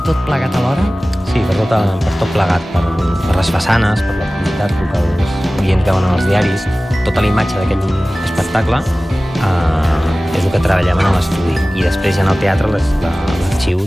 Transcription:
Already playing: glockenspiel D#6
0.05 picked electric bass B1, overdriven electric guitar F#3 B3 D#4, kick, open hi-hat
0.29 picked electric bass F#2, overdriven electric guitar F#3 B3 D#4 F#4
0.54 overdriven electric guitar F#3 B3 D#4 F#4, snare, open hi-hat
0.78 picked electric bass F#2, overdriven electric guitar F#3 B3, kick
1.02 picked electric bass F#2, overdriven electric guitar F#3 B3, kick, open hi-hat
1.27 picked electric bass B2, overdriven electric guitar F#3 B3 D#4 F#4, kick
1.52 overdriven electric guitar F#3 B3 D#4 F#4, snare, open hi-hat
1.76 picked electric bass F#2, overdriven electric guitar F#3 B3
2.00 picked electric bass E2, overdriven electric guitar G3 B3 E4, analog synth pad G4 B4 E5 B5, kick, open hi-hat, crash
2.25 overdriven electric guitar E3 G3 B3 E4
2.50 overdriven electric guitar E3 G3 B3 E4, snare, open hi-hat
2.74 picked electric bass E3, overdriven electric guitar G3 B3, glockenspiel D6, kick
2.99 picked electric bass E2, overdriven electric guitar G3 B3, glockenspiel E6, kick, open hi-hat
3.23 picked electric bass E2, overdriven electric guitar E3 G3 B3 E4, kick
3.48 overdriven electric guitar E3 G3 B3 E4, snare, open hi-hat
3.72 picked electric bass F#2, overdriven electric guitar G3 B3, glockenspiel A6, kick
3.96 picked electric bass G2, overdriven electric guitar G3 B3 D4, analog synth pad B4 D5 A5, glockenspiel G6, kick, open hi-hat
4.21 picked electric bass D2, overdriven electric guitar G3 B3 D4 G4
4.46 overdriven electric guitar G3 B3 D4 G4, snare, open hi-hat
4.70 picked electric bass D2, overdriven electric guitar G3 B3, kick
4.95 picked electric bass D2, overdriven electric guitar G3 B3, kick, open hi-hat
5.19 picked electric bass C2, overdriven electric guitar G3 B3 D4 G4, kick
5.44 overdriven electric guitar G3 B3 D4 G4, snare, open hi-hat
5.68 picked electric bass B1, overdriven electric guitar F#3 B3 D#4, analog synth pad F#4 D#5 B5, kick
5.92 picked electric bass B1, overdriven electric guitar F#3 B3 D#4, open hi-hat
6.17 overdriven electric guitar F#3 B3 D#4 F#4, glockenspiel F#6
6.42 overdriven electric guitar F#3 B3 D#4 F#4, glockenspiel A6, snare, open hi-hat
6.66 picked electric bass B2, overdriven electric guitar F#3 B3, kick
6.91 picked electric bass B1, overdriven electric guitar F#3 B3, glockenspiel B6, kick, open hi-hat
7.15 picked electric bass B1, overdriven electric guitar F#3 B3 D#4 F#4, glockenspiel D#6, kick
7.39 overdriven electric guitar F#3 B3 D#4 F#4, snare, open hi-hat
7.64 picked electric bass G2, overdriven electric guitar F#3 B3, kick
7.87 picked electric bass C2, overdriven electric guitar E3 C4 E4, analog synth pad A4 C5 E5 C6, glockenspiel E6, kick, open hi-hat
8.12 picked electric bass E2, overdriven electric guitar E3 A3 C4 E4 A4, glockenspiel A6
8.37 overdriven electric guitar E3 A3 C4 E4 A4, snare, open hi-hat
8.62 picked electric bass E2, overdriven electric guitar E3 C4, kick
8.85 picked electric bass E2, overdriven electric guitar E3 C4, kick, open hi-hat
9.10 picked electric bass C3, overdriven electric guitar E3 A3 C4 E4 A4, kick
9.35 overdriven electric guitar E3 A3 C4 E4 A4, snare, open hi-hat
9.59 picked electric bass D2, overdriven electric guitar E3 C4, kick
9.83 picked electric bass E2, overdriven electric guitar G3 B3 E4, analog synth pad G4 B4 B5, kick, open hi-hat
10.08 overdriven electric guitar E3 G3 B3 E4 G4
10.33 overdriven electric guitar E3 G3 B3 E4 G4, snare, open hi-hat
10.58 picked electric bass E3, overdriven electric guitar G3 B3, glockenspiel D6, kick
10.82 picked electric bass E2, overdriven electric guitar G3 B3, glockenspiel E6, kick, open hi-hat
11.06 picked electric bass E2, overdriven electric guitar E3 G3 B3 E4 G4, kick
11.30 overdriven electric guitar E3 G3 B3 E4 G4, snare, open hi-hat
11.56 picked electric bass F#2, overdriven electric guitar G3 B3, glockenspiel A6, kick
11.80 picked electric bass G2, overdriven electric guitar G3 B3 D4, analog synth pad B4 D5 A5, glockenspiel G6, kick, open hi-hat
12.04 picked electric bass D2, overdriven electric guitar G3 B3 D4 G4
12.29 overdriven electric guitar G3 B3 D4 G4, snare, open hi-hat
12.54 picked electric bass D2, overdriven electric guitar G3 B3, kick
12.78 picked electric bass D2, overdriven electric guitar G3 B3, kick, open hi-hat
13.02 picked electric bass C2, overdriven electric guitar G3 B3 D4 G4, kick
13.27 overdriven electric guitar G3 B3 D4 G4, snare, open hi-hat
13.50 picked electric bass B1, overdriven electric guitar F#3 B3 D#4, analog synth pad F#4 D#5 B5, kick

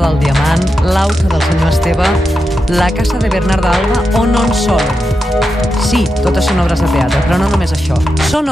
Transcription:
Already playing: sub bass C#2, analog synth pad C#3 C#4 B4 D#5 E5
0.04 closed hi-hat, percussion blips
0.25 kick, closed hi-hat, percussion blips
0.29 closed hi-hat
0.32 clap, closed hi-hat
0.35 closed hi-hat
0.46 closed hi-hat
0.51 percussion blips
0.57 kick, closed hi-hat
0.62 closed hi-hat
0.67 closed hi-hat
0.73 closed hi-hat
0.78 sub bass D#2, analog synth pad D#3, kick, closed hi-hat, percussion blips
0.88 closed hi-hat
0.98 analog synth pad G4, closed hi-hat
1.02 analog synth pad D#4 D5, closed hi-hat
1.04 closed hi-hat
1.07 closed hi-hat
1.09 closed hi-hat, percussion blips
1.12 closed hi-hat
1.15 closed hi-hat
1.17 kick, closed hi-hat
1.20 closed hi-hat
1.31 closed hi-hat, percussion blips
1.41 clap, closed hi-hat
1.46 analog synth pad F5
1.52 kick, closed hi-hat
1.62 percussion blips
1.73 kick, closed hi-hat
1.83 closed hi-hat, percussion blips
1.94 kick, closed hi-hat
2.04 clap
2.15 kick, closed hi-hat, percussion blips
2.26 closed hi-hat
2.36 closed hi-hat, percussion blips
2.41 closed hi-hat
2.47 sub bass G#1, analog synth pad G#3, closed hi-hat
2.52 analog synth pad B4, closed hi-hat
2.57 analog synth pad G#4, kick, closed hi-hat, percussion blips
2.68 closed hi-hat
2.78 kick, closed hi-hat, percussion blips
2.83 analog synth pad D#5
2.89 closed hi-hat
3.00 kick, closed hi-hat
3.05 closed hi-hat
3.10 percussion blips
3.21 kick, closed hi-hat
3.31 closed hi-hat, percussion blips
3.36 analog synth pad F#5
3.42 closed hi-hat
3.45 closed hi-hat
3.49 closed hi-hat
3.52 kick, closed hi-hat
3.63 closed hi-hat, percussion blips
3.66 percussion blips
3.70 kick, clap, closed hi-hat, percussion blips
3.84 closed hi-hat, percussion blips
3.95 kick, closed hi-hat
4.05 closed hi-hat
4.16 kick, closed hi-hat, percussion blips
4.37 closed hi-hat, percussion blips
4.39 closed hi-hat
4.42 closed hi-hat, percussion blips
4.45 closed hi-hat
4.47 kick, closed hi-hat
4.50 closed hi-hat, percussion blips
4.53 closed hi-hat
4.55 closed hi-hat
4.58 closed hi-hat
4.69 kick, closed hi-hat, percussion blips
4.79 clap, closed hi-hat
4.83 closed hi-hat
4.86 closed hi-hat
4.90 kick, closed hi-hat, percussion blips
4.93 closed hi-hat
4.97 closed hi-hat
5.00 closed hi-hat
5.11 kick, closed hi-hat
5.21 closed hi-hat, percussion blips
5.32 closed hi-hat
5.43 kick, clap, closed hi-hat, percussion blips
5.53 closed hi-hat
5.64 kick, closed hi-hat
5.74 closed hi-hat, percussion blips
5.77 percussion blips
5.79 percussion blips
5.82 sub bass C#2, analog synth pad C#3, kick, closed hi-hat, percussion blips
5.89 analog synth pad C#4
5.95 closed hi-hat, percussion blips
6.01 closed hi-hat
6.06 kick, closed hi-hat
6.11 closed hi-hat
6.16 closed hi-hat
6.27 closed hi-hat, percussion blips
6.38 closed hi-hat
6.48 clap, closed hi-hat, percussion blips
6.59 analog synth pad E5, kick
6.69 closed hi-hat
6.80 kick, percussion blips
6.82 percussion blips
6.85 percussion blips
6.88 percussion blips
6.90 percussion blips
6.93 percussion blips
6.96 percussion blips
6.98 closed hi-hat, percussion blips
7.01 kick, percussion blips
7.12 clap, closed hi-hat
7.22 closed hi-hat
7.33 kick, percussion blips
7.40 closed hi-hat, percussion blips
7.46 closed hi-hat, percussion blips
7.48 closed hi-hat
7.51 analog synth pad D#3, closed hi-hat
7.54 sub bass D#2, kick, closed hi-hat, percussion blips
7.64 closed hi-hat
7.68 analog synth pad D#4
7.73 analog synth pad G4, closed hi-hat
7.85 closed hi-hat
7.96 kick, closed hi-hat
8.07 analog synth pad D5 F5, closed hi-hat, percussion blips
8.17 clap, closed hi-hat
8.22 clap, closed hi-hat
8.25 kick, clap, closed hi-hat

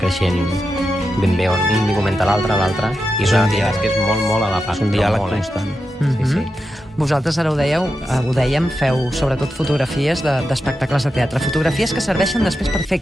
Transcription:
0.01 double bass section F2, viola section C#4, cello section C#4, violin section C#5 C#6
0.26 viola section B3, cello section B3, violin section B4 B5
0.38 viola section C#4, cello section C#4, violin section C#5 C#6
0.50 viola section D4, cello section D4, violin section D5 D6
0.75 double bass section F#2, viola section C#4, cello section C#4, violin section C#5 C#6
1.00 viola section B3, cello section B3, violin section B4 B5
1.25 cello section A3, viola section A3, violin section A4 A5
1.50 double bass section C#2, cello section A4, viola section A4, violin section A5 A6
1.74 viola section F#4, cello section F#4, violin section F#5 F#6
1.86 viola section G4, cello section G4, violin section G5 G6
1.98 viola section E4, cello section E4, violin section E5 E6
2.22 double bass section D2, viola section F#4, cello section F#4, violin section F#5 F#6
2.47 viola section A4, cello section A4, violin section A5 A6
2.60 viola section G4, cello section G4, violin section G5 G6
2.72 viola section F#4, cello section F#4, violin section F#5 F#6
2.98 double bass section A1, cello section A4, viola section A4, violin section A5 A6
3.23 viola section A4, cello section A4, violin section A5 A6
3.47 viola section B4, cello section B4, violin section B5 B6
3.72 cello section C#5, viola section C#5, violin section C#6 C#7
4.47 double bass section D2, cello section F#4, viola section F#4, violin section F#5 F#6
4.72 cello section C#4, viola section C#4, violin section C#5 C#6
4.98 cello section D4, viola section D4, violin section D5 D6
5.23 double bass section G1, cello section E4, viola section E4, violin section E5 E6
5.49 cello section D4, viola section D4, violin section D5 D6
5.62 cello section C#4, viola section C#4, violin section C#5 C#6
5.76 cello section B3, viola section B3, violin section B4 B5
6.02 double bass section A1, viola section A3, cello section A3, violin section A4 A5
6.81 double bass section A1
7.59 double bass section D2, cello section D3, viola section A3 F#4, violin section A4 D5 F#6
7.85 double bass section D2, cello section D3, viola section A3 F#4, violin section A4 D5 D6
8.10 double bass section D2, cello section D3, viola section A3 F#4, violin section A4 D5 E6
8.36 double bass section D2, cello section D3, viola section A3 F#4, violin section A4 D5 F#6
8.61 double bass section D2, cello section D3, viola section A3 F#4, violin section A4 D5 A6
8.87 double bass section D2, cello section D3, viola section A3 F#4, violin section A4 D5 G6
9.12 double bass section D2, cello section D3, viola section E3 E4, violin section B4 E5 F#6
9.37 double bass section D2, cello section D3, viola section E3 E4, violin section B4 E5 E6
9.51 violin section F#6
9.62 double bass section D2, cello section D3, viola section E3 E4, violin section B4 E5 G6
9.87 double bass section D2, cello section D3, viola section E3 E4, violin section B4 E5 F#6
10.13 double bass section D2, cello section D3, viola section E3 E4, violin section B4 E5 E6
10.39 double bass section D2, cello section D3, viola section E3 E4, violin section B4 E5 D6
10.63 double bass section C#2, cello section C#3, viola section E3 E4, violin section A4 E5 A6
10.89 double bass section C#2, cello section C#3, viola section E3 E4, violin section A4 E5 F#6
11.14 double bass section C#2, cello section C#3, viola section E3 E4, violin section A4 E5 G6
11.39 double bass section C#2, cello section C#3, viola section E3 E4, violin section A4 E5 A6
11.65 double bass section C#2, cello section C#3, viola section E3 E4, violin section A4 E5 B6
11.89 double bass section C#2, cello section C#3, viola section E3 E4, violin section A4 E5 A6
12.14 double bass section D2, cello section D3, viola section A3 F#4, violin section A4 D5 A6
12.39 double bass section D2, cello section D3, viola section A3 F#4, violin section A4 D5 G6
12.52 violin section A6
12.63 double bass section D2, cello section D3, viola section A3 F#4, violin section A4 D5 B6

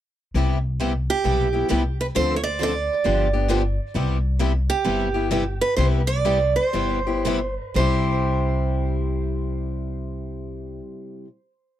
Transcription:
0.34 upright bass C2, steel-string acoustic guitar C3 G3 B3 E4 G4
0.80 steel-string acoustic guitar C3 G3 B3 E4 G4
1.10 steel-string acoustic guitar G4
1.24 upright bass B1, steel-string acoustic guitar C3 G3 B3 E4 G4
1.53 steel-string acoustic guitar B3 E4 G4
1.70 upright bass C2, steel-string acoustic guitar C3 G3 B3 E4 G4
2.01 steel-string acoustic guitar B4
2.15 upright bass D2, steel-string acoustic guitar D3 F3 C4 D4 A4 C5
2.36 steel-string acoustic guitar C#5
2.44 steel-string acoustic guitar D5
2.61 steel-string acoustic guitar D3 F3 C4 D4 A4 D5
3.05 upright bass G1, steel-string acoustic guitar D3 F3 B3 D4 G4
3.33 steel-string acoustic guitar B3 D4 G4
3.48 steel-string acoustic guitar D3 F3 B3 D4 G4
3.95 upright bass C2, steel-string acoustic guitar C3 G3 B3 E4 G4
4.40 steel-string acoustic guitar C3 G3 B3 E4 G4
4.70 steel-string acoustic guitar G4
4.85 upright bass G1, steel-string acoustic guitar C3 G3 B3 E4 G4
5.14 steel-string acoustic guitar B3 E4 G4
5.31 steel-string acoustic guitar C3 G3 B3 E4 G4
5.61 steel-string acoustic guitar B4
5.77 upright bass C2, steel-string acoustic guitar C3 G3 B3 E4 G4 C5
6.07 steel-string acoustic guitar D5
6.25 steel-string acoustic guitar C3 G3 B3 E4 G4
6.56 steel-string acoustic guitar C5
6.73 upright bass G1, steel-string acoustic guitar C3 G3 B3 E4 G4
7.07 steel-string acoustic guitar B3 E4 G4
7.26 steel-string acoustic guitar C3 G3 B3 E4 G4
7.76 upright bass C2, steel-string acoustic guitar C3 G3 E4 G4 C5

